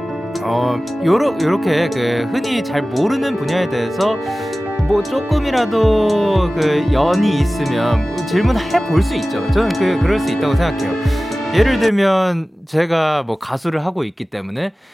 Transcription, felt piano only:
Already playing: D4 E4 F4 A4
0.09 D4
0.22 E4
0.34 F4
0.48 A4
0.61 C#4
0.75 E4
0.88 C#4
1.00 C#5
1.13 A4
1.26 E4
1.39 C#4
1.52 E4
1.65 A4
1.79 C#5
1.91 A4
2.04 E4
2.17 C#4
2.30 E4
2.44 A4
2.57 C#5
2.69 D4
2.83 G4
2.95 D4
3.09 A#4
3.22 A4
3.34 G4
3.47 D4
3.61 G4
3.73 A4
3.87 A#4
4.00 A#4
4.13 A#4
4.26 G5
4.39 A#4
4.52 G4
4.66 G5
4.79 D4
4.92 E4
5.05 D4
5.18 A4
5.31 F4
5.44 E4
5.57 D4
5.70 E4
5.83 D4
5.96 E4
6.09 D4
6.22 A4
6.36 F4
6.49 E4
6.62 D4
6.75 E4
6.88 D4
7.00 E4
7.14 D4
7.27 A4
7.40 F4
7.53 E4
7.66 D4
7.79 E4
7.92 D4
8.05 E4
8.18 D4
8.31 A4
8.44 F4
8.57 E4
8.70 D4
8.84 E4
8.96 C#4
9.10 E4
9.22 C#4
9.36 A4
9.48 C#4
9.62 E4
9.75 C#4
9.88 A4
10.01 C#4
10.14 E4
10.26 C#4
10.40 A4
10.53 C#4
10.67 E4
10.79 C#4
10.92 A4
11.05 D4
11.18 E4
11.31 D4
11.44 E4
11.57 D4
11.71 E4
11.84 D4

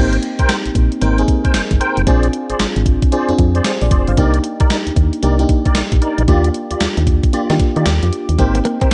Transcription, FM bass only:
Already playing: G#1
0.39 A#1
0.66 A#1
0.75 A#1
1.02 G#1
1.55 G1
1.71 G1
1.97 F1
2.07 A#1
2.50 G#1
2.59 G#1
2.76 G#1
3.29 F2
3.39 F2
3.82 A#1
3.91 F1
4.08 G1
4.17 C2
4.61 D#2
4.87 D#2
4.96 D#2
5.23 C2
5.76 A#1
5.92 A#1
6.18 A#1
6.28 D#2
6.71 D#2
6.81 D#2
6.97 D#2
7.50 D#3
7.76 D#3
7.86 D#2
8.03 F2
8.29 D#2
8.39 G#1
8.82 A#1

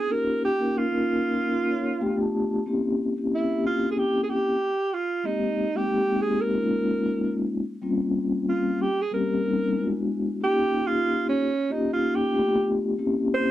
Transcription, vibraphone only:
0.08 A#3 C#4 D#4 F4 G4
0.59 A#3 C#4 D#4 F4 A#4
0.92 A#3 C#4 D#4 F4 A#4
1.70 C#5
1.88 F5
2.00 A3 B3 D4 F4 G4 G5
2.21 A5
2.66 A#3 C4 C#4 E4 G4
3.17 A#3 C4 C#4 E4 G4
3.49 A#3 C4 C#4 E4 G4
5.23 G#3 A#3 C4 D#4 G4
5.74 G#3 A#3 C4 D#4 G4
6.07 G#3 A#3 C4 D#4 G4
6.53 G#3 A#3 C#4 D#4 F4
7.82 G3 A#3 C4 C#4 F4
9.11 G3 A#3 C4 C#4 G4
9.43 G3 A#3 C4 C#4 D#4
9.75 G#3 B3 D4 E4 F4
9.84 F#4
10.40 A#3 C#4 D#4 F4 G4
11.69 A#3 C#4 D#4 F4 G4
12.02 A#3 C#4 D#4 F4 G4
12.34 A3 A#3 D4 F4 G4
12.41 B3
12.98 A#3 C4 C#4 E4 G4

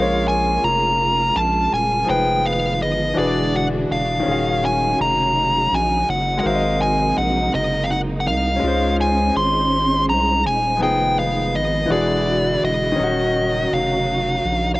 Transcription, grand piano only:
Already playing: G#3 A#3 F4
0.02 C#5
2.05 F3 D#4 G#4
2.10 B4
3.14 E3 D4 F#4
3.18 G#4 B4
3.26 D5
4.20 D#3 C#4
4.26 F4 G#4
4.31 F#4 F5
6.37 G#3 F#4
6.43 A#4 C5
6.49 E5
6.55 D#5
8.56 G#3 C#4
8.64 F4 C5
10.77 F3 B3 D#4
10.83 G#4
11.86 D3 E3 F#4
11.92 G#4
12.92 D#3 C#4
13.00 D#4 F#4

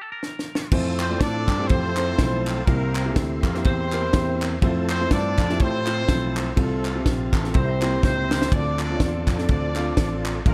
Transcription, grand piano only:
0.72 A3 C4 E4 F4 C5
1.10 A3 C4 E4 F4 D5
1.59 A3 C4 E4 F4 G4
1.97 A3 C4 E4 F4 C5
2.18 F3 A3 C4 E4 C5
2.68 C3 A#3 C4 E4 G4 C5
3.06 A#3 C4 E4 G4 G#4
3.12 A4
3.54 A#3 C4 E4 G4 C5
3.93 A#3 C4 E4 G4 A#4
4.14 A#3 C4 E4 G4 C5
4.63 A3 C4 E4 F4 C5
5.01 A3 C4 E4 F4 C5
5.50 A3 C4 E4 F4 G4
5.87 A3 C4 E4 F4 C5
6.08 F3 A3 C4 E4 C5
6.56 C3 C4 F4 A4
6.95 C4 F4 G4
7.44 C4 F4 A4
7.55 C3
7.82 A#3 C4 E4 G4 C5
8.03 A#3 C4 D#4 G4 C5
8.10 E4
8.53 D3 C4 D4 F4 A4 D5
8.90 C4 D4 F4 A4 C#5
8.97 D5
9.39 C4 D4 F4 A4 D5
9.76 C4 D4 F4 A4 F5
9.97 C4 D4 F4 A4 D5
10.47 A#2 A#3 D4 F4 A4 D5

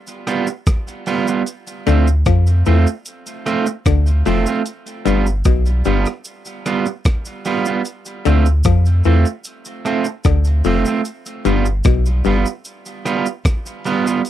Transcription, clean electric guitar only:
0.27 G3 B3 F4
0.48 muted clean electric guitar stroke
1.07 G3 B3 F4
1.28 G3 B3 F4
1.87 A3 C4 F4
2.66 A3 C4 F4
3.46 A3 C4 F4
3.68 muted clean electric guitar stroke
4.26 A3 C4 F4
4.47 A3 C4 F4
5.05 G3 B3 F4
5.86 G3 B3 F4
6.66 G3 B3 F4
6.87 muted clean electric guitar stroke
7.46 G3 B3 F4
7.67 G3 B3 F4
8.26 A3 C4 F4
9.06 A3 C4 F4
9.85 A3 C4 F4
10.07 muted clean electric guitar stroke
10.66 A3 C4 F4
10.87 A3 C4 F4
11.45 G3 B3 F4
12.26 G3 B3 F4
13.05 G3 B3 F4
13.85 G3 B3 F4
14.07 G3 B3 F4

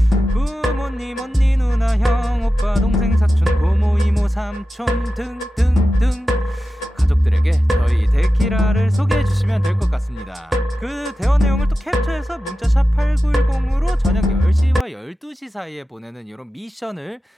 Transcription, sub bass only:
Already playing: A1
0.29 E1
1.34 A1
2.41 E1
3.11 D2
5.57 D2
5.93 A1
6.99 D2
8.05 A1
8.76 G2
11.22 A1
11.58 E1
12.64 A1
13.69 E1
14.40 D2

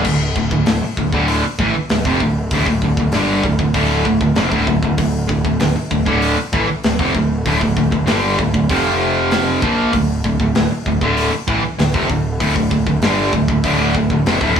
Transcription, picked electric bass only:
0.05 D1
0.36 D1
0.51 D1
0.67 D1
0.82 muted picked electric bass stroke
0.98 D1
1.12 D1
1.44 muted picked electric bass stroke
1.59 A1
1.75 muted picked electric bass stroke
1.90 D1
2.05 F1
2.21 D1
2.51 D1
2.66 D1
2.82 D1
2.97 D1
3.13 G1
3.43 D1
3.59 D1
3.74 D1
4.05 D1
4.20 D1
4.36 F1
4.52 D1
4.67 D1
4.83 D1
4.98 D1
5.29 D1
5.44 D1
5.61 D1
5.77 muted picked electric bass stroke
5.91 D1
6.06 D1
6.38 muted picked electric bass stroke
6.53 A1
6.69 muted picked electric bass stroke
6.84 D1
6.99 F1
7.15 D1
7.46 D1
7.61 D1
7.77 D1
7.92 D1
8.08 G1
8.39 D1
8.54 D1
8.70 F1
9.62 A#1
9.93 D1
10.24 D1
10.40 D1
10.55 D1
10.70 muted picked electric bass stroke
10.86 D1
11.01 D1
11.32 muted picked electric bass stroke
11.47 A1
11.62 muted picked electric bass stroke
11.79 D1
11.94 F1
12.09 D1
12.41 D1
12.56 D1
12.71 D1
12.87 D1
13.02 G1
13.33 D1
13.48 D1
13.64 D1
13.95 D1
14.10 D1
14.26 F1
14.41 D1

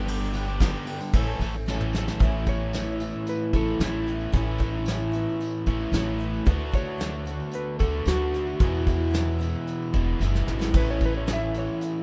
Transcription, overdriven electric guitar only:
0.07 G2 D3 G3 B3 D4 G4
0.34 G3 B3 D4 G4
0.48 G3 B3 D4 G4
0.60 G2 D3 G3 B3 D4 G4
1.00 muted overdriven electric guitar stroke
1.14 A2 E3 A3 C#4 A4
1.28 A3 C#4 A4
1.41 E3 A3 C#4 A4
1.55 muted overdriven electric guitar stroke
1.68 A2 E3 A3 C#4 A4
1.95 E3 A3 C#4 A4
2.08 A3 C#4 A4
2.22 A2 E3 A3 C#4 E4
3.54 A2 E3 A3 C#4 E4
3.81 A2 E3 A3 C#4 E4
4.34 A2 E3 A3 C#4 E4
5.67 A2 E3 A3 C#4 E4
5.93 A2 E3 A3 C#4 E4
6.46 D3 A3 D4 F#4
7.80 D3 A3 D4 F#4
8.07 D3 A3 D4 F#4
8.60 E2 B2 E3 G#3 B3 E4
9.93 E2 B2 E3 G#3 B3 E4
10.21 E2 B2 E3 G#3 B3 E4
10.74 A2 E3 A3 C#4 E4

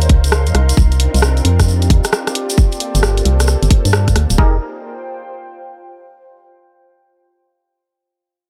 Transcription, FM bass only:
Already playing: D#2
0.10 C#2
0.47 F2
0.55 C2
0.77 C2
1.14 C2
1.45 F2
1.90 D#2
2.95 G1
3.25 C2
3.63 G1
3.85 G2
4.16 D2
4.30 D1
4.38 F1

